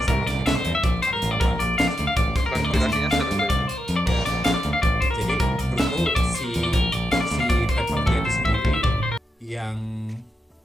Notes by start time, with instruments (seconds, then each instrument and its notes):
0.08 fingered electric bass C2, clean electric guitar A#4, kick, closed hi-hat
0.26 fingered electric bass C2, clean electric guitar D5, snare, closed hi-hat
0.46 fingered electric bass C2, clean electric guitar E5, snare, closed hi-hat
0.55 clean electric guitar C5
0.65 fingered electric bass E2, closed hi-hat
0.75 clean electric guitar E5
0.83 fingered electric bass A#1, clean electric guitar D5, kick, closed hi-hat
1.02 clean electric guitar C5, closed hi-hat
1.13 clean electric guitar A#4
1.22 fingered electric bass A1, closed hi-hat
1.31 clean electric guitar D5
1.40 fingered electric bass A#1, clean electric guitar A#4, kick, closed hi-hat
1.59 fingered electric bass A#1, clean electric guitar D5, closed hi-hat
1.78 fingered electric bass A#1, clean electric guitar F5, snare, closed hi-hat
1.88 clean electric guitar D5
1.98 fingered electric bass D2, closed hi-hat
2.07 clean electric guitar F5
2.17 fingered electric bass A1, clean electric guitar D5, kick, closed hi-hat
2.36 clean electric guitar C5, kick, snare, closed hi-hat
2.46 clean electric guitar A#4
2.55 fingered electric bass D2, snare, closed hi-hat
2.64 clean electric guitar D5
2.74 fingered electric bass D2, clean electric guitar C5, kick, closed hi-hat
2.92 fingered electric bass D2, clean electric guitar D5, closed hi-hat
3.11 fingered electric bass D2, clean electric guitar F5, snare, closed hi-hat
3.20 clean electric guitar D5
3.31 fingered electric bass G2, snare, closed hi-hat
3.39 clean electric guitar F5
3.49 fingered electric bass C2, clean electric guitar D5, kick, closed hi-hat
3.68 clean electric guitar C5, closed hi-hat
3.77 clean electric guitar A#4
3.88 fingered electric bass F2, closed hi-hat
3.96 clean electric guitar D5
4.06 fingered electric bass A#1, clean electric guitar A#4, kick, crash
4.25 fingered electric bass A#1, clean electric guitar D5, snare, closed hi-hat
4.44 fingered electric bass A#1, clean electric guitar F5, snare, closed hi-hat
4.54 clean electric guitar D5
4.63 fingered electric bass D2, closed hi-hat
4.73 clean electric guitar F5
4.82 fingered electric bass A1, clean electric guitar D5, kick, closed hi-hat
5.01 clean electric guitar C5, kick, closed hi-hat
5.11 clean electric guitar A#4
5.21 fingered electric bass A#1, closed hi-hat
5.29 clean electric guitar D5
5.40 fingered electric bass C2, clean electric guitar A#4, kick, closed hi-hat
5.58 fingered electric bass C2, clean electric guitar D5, closed hi-hat
5.78 fingered electric bass C2, clean electric guitar E5, snare, closed hi-hat
5.87 clean electric guitar C5
5.97 fingered electric bass E2, closed hi-hat
6.06 clean electric guitar E5
6.15 fingered electric bass A#1, clean electric guitar D5, kick, closed hi-hat
6.34 clean electric guitar C5, closed hi-hat
6.44 clean electric guitar A#4
6.54 fingered electric bass E2, closed hi-hat
6.63 clean electric guitar D5
6.72 fingered electric bass A#1, clean electric guitar A#4, kick, closed hi-hat
6.92 fingered electric bass A#1, clean electric guitar D5, closed hi-hat
7.11 fingered electric bass A#1, clean electric guitar F5, snare, closed hi-hat
7.21 clean electric guitar D5
7.30 fingered electric bass D2, snare, closed hi-hat
7.40 clean electric guitar F5
7.49 fingered electric bass A1, clean electric guitar D5, kick, closed hi-hat
7.69 clean electric guitar C5, kick, closed hi-hat
7.78 clean electric guitar A#4
7.87 fingered electric bass D2, closed hi-hat
7.97 clean electric guitar D5
8.06 fingered electric bass A1, clean electric guitar A4, kick, high tom
8.25 fingered electric bass A1, clean electric guitar C5
8.45 fingered electric bass A1, clean electric guitar E5, kick
8.54 clean electric guitar C5
8.65 fingered electric bass D2, kick
8.73 clean electric guitar E5
8.83 fingered electric bass G1, clean electric guitar D5, kick, mid tom
9.03 clean electric guitar C5
9.12 clean electric guitar A#4